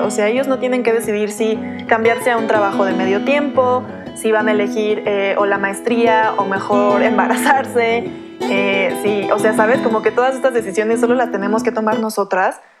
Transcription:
0.00 0.50 E2 medium
0.00 0.35 G#3 soft
0.00 1.04 B3 medium
0.37 2.02 G#3 soft
0.53 1.00 E2 medium
0.87 2.02 G#4 soft
1.03 1.51 E2 medium
1.38 2.04 B3 soft
1.54 1.87 F#2 medium
1.87 2.04 G#2 medium
2.03 2.50 A2 medium
2.03 2.20 B4 medium
2.21 2.54 A4 medium
2.38 3.37 C#4 medium
2.38 2.54 G4 medium
2.54 3.01 A2 medium
2.54 2.88 E4 medium
2.73 3.39 B3 medium
2.89 4.03 A3 soft
2.89 4.05 E4 medium
3.04 3.51 A2 medium
3.38 4.03 C#4 soft
3.54 3.88 G#2 medium
3.89 4.05 F#2 medium
4.06 4.52 E2 medium
4.06 5.39 E4 medium
4.40 5.88 B3 medium
4.56 5.02 E2 medium
4.90 6.04 G#4 medium
5.05 5.52 E2 medium
5.39 6.39 E4 medium
5.55 6.02 E2 medium
5.89 6.04 B3 medium
6.06 6.52 A2 medium
6.06 6.23 B4 medium
6.23 6.56 A4 medium
6.40 8.04 C#4 soft
6.40 6.56 G4 medium
6.56 7.03 A2 medium
6.56 6.89 E4 medium
6.72 7.39 B3 medium
6.90 8.05 A3 soft
6.90 8.07 A4 medium
7.06 7.53 A2 medium
7.40 8.06 E4 soft
7.55 7.88 G#2 medium
7.89 8.05 F#2 medium
8.05 8.53 E2 medium
8.05 8.90 E4 soft
8.40 9.40 B3 soft
8.40 8.48 G#4 medium
8.40 8.56 B4 medium
8.56 9.03 E2 medium
8.56 8.62 G#4 medium
8.56 8.72 B4 medium
8.72 8.84 G#4 medium
8.72 8.90 B4 medium
8.90 8.98 E4 medium
8.90 9.06 G4 medium
9.06 9.53 E2 medium
9.06 9.12 E4 medium
9.06 9.21 G4 medium
9.22 9.34 E4 medium
9.22 9.40 G4 medium
9.39 9.55 G#3 medium
9.39 10.92 B3 soft
9.39 9.56 E4 medium
9.57 10.04 E2 medium
9.57 9.73 G#3 medium
9.57 9.73 E4 medium
9.74 9.91 G#3 medium
9.74 9.89 E4 medium
9.90 11.91 E4 medium
10.07 10.54 E2 medium
10.58 11.05 E2 medium
10.92 11.41 B3 soft
11.09 11.55 E2 medium
11.42 11.91 B3 soft
11.57 12.04 E2 medium
11.92 12.04 B3 soft
11.92 12.04 B4 loud

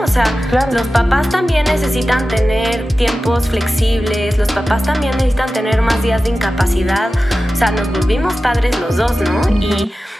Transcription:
0.00 9.84 C3 medium
0.00 0.97 C4 medium
0.00 9.84 C4 medium
0.00 0.98 D4 medium
0.00 9.84 G4 medium
0.00 2.21 A#4 medium
0.08 0.44 A#1 loud
0.08 kick loud
0.08 closed hi-hat soft
0.25 snare loud
0.43 0.80 G1 medium
0.43 closed hi-hat soft
0.53 kick medium
0.61 closed hi-hat medium
0.71 shaker medium
0.78 0.95 C2 medium
0.78 closed hi-hat soft
0.78 struck metal medium
0.95 1.30 C2 loud
0.95 9.84 D#4 medium
0.95 1.03 F4 medium
0.95 3.80 D#5 medium
0.95 kick loud
0.95 closed hi-hat medium
0.95 shaker soft
1.06 1.11 F4 medium
1.24 struck metal medium
1.24 shaker medium
1.31 closed hi-hat medium
1.48 kick loud
1.48 closed hi-hat soft
1.66 2.89 A#1 medium
1.66 1.88 G4 medium
1.66 snare loud
1.66 closed hi-hat medium
1.84 closed hi-hat soft
1.84 struck metal medium
2.02 closed hi-hat medium
2.12 struck metal medium
2.19 closed hi-hat soft
2.30 struck metal medium
2.37 2.65 C5 medium
2.37 kick loud
2.37 closed hi-hat medium
2.37 shaker soft
2.65 struck metal medium
2.65 shaker medium
2.72 closed hi-hat medium
2.90 9.84 F5 medium
2.90 kick loud
2.90 closed hi-hat soft
3.08 snare loud
3.08 closed hi-hat medium
3.25 4.66 D#2 medium
3.25 closed hi-hat soft
3.36 kick medium
3.43 closed hi-hat medium
3.54 shaker medium
3.61 closed hi-hat soft
3.61 struck metal medium
3.78 6.63 D5 medium
3.78 kick loud
3.78 closed hi-hat medium
3.78 shaker soft
4.06 struck metal medium
4.06 shaker medium
4.14 closed hi-hat medium
4.31 kick loud
4.31 closed hi-hat soft
4.49 snare loud
4.49 closed hi-hat medium
4.67 5.36 C2 medium
4.67 closed hi-hat soft
4.67 struck metal medium
4.84 closed hi-hat medium
4.95 struck metal medium
5.02 closed hi-hat soft
5.12 struck metal medium
5.19 kick loud
5.19 closed hi-hat medium
5.19 shaker soft
5.48 struck metal soft
5.48 shaker medium
5.55 closed hi-hat medium
5.72 5.89 A#1 medium
5.72 kick loud
5.72 closed hi-hat soft
5.90 6.27 C2 loud
5.90 snare loud
5.90 closed hi-hat medium
6.18 kick medium
6.25 6.60 A#1 medium
6.25 closed hi-hat medium
6.36 shaker medium
6.43 closed hi-hat soft
6.43 struck metal medium
6.60 6.95 C2 loud
6.60 6.67 F4 medium
6.60 9.45 D#5 medium
6.60 kick loud
6.60 closed hi-hat medium
6.60 shaker soft
6.71 6.75 F4 medium
6.89 struck metal soft
6.89 shaker medium
6.96 closed hi-hat medium
7.14 kick loud
7.14 closed hi-hat soft
7.31 8.54 A#1 medium
7.31 snare loud
7.31 closed hi-hat medium
7.49 closed hi-hat soft
7.49 struck metal medium
7.67 closed hi-hat medium
7.77 struck metal medium
7.84 closed hi-hat soft
7.94 8.00 D#4 medium
7.94 struck metal medium
8.01 8.23 C4 medium
8.01 kick loud
8.01 closed hi-hat medium
8.01 shaker soft
8.30 struck metal medium
8.30 shaker medium
8.37 closed hi-hat medium
8.55 kick loud
8.55 closed hi-hat soft
8.72 snare loud
8.72 closed hi-hat medium
8.90 9.84 D#2 medium
9.00 kick medium
9.08 closed hi-hat medium
9.18 9.67 D#4 medium
9.18 shaker medium
9.26 closed hi-hat soft
9.26 struck metal medium
9.42 9.84 G4 medium
9.42 kick loud
9.42 closed hi-hat medium
9.42 shaker soft
9.71 struck metal medium
9.71 shaker medium
9.78 closed hi-hat medium

